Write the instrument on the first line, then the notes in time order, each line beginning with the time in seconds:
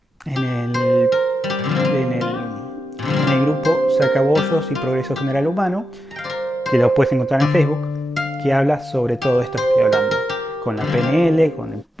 guzheng
0.36 G4
0.74 C5
1.12 A#4
1.44 G3
1.50 G4
1.59 A#2
1.64 C3 D3
1.69 F3 G3
1.75 A#3 C4
1.79 D4
1.85 F4
2.21 G4
2.99 A#2 C3
3.05 D3 F3
3.10 G3 A#3
3.16 C4 D4
3.22 F4
3.27 G4
3.65 C5
4.02 A#4
4.35 G3 G4
4.75 F4
5.16 G4
6.11 A#5
6.16 F5 G5
6.24 C5 D5
6.30 A#4
6.66 C5
7.40 D3 D5
8.16 F5
9.22 G4
9.57 C5
9.92 A#4
10.11 A#4
10.29 G4
10.77 C3 D3
10.84 F3 G3
10.90 A#3 C4
10.97 D4 F4
11.03 G4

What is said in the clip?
en, el, en, el, en el grupo Sacabollos y Progreso General Humano, que lo puedes encontrar en Facebook, que habla sobre todo esto que estoy hablando, con la PNL, con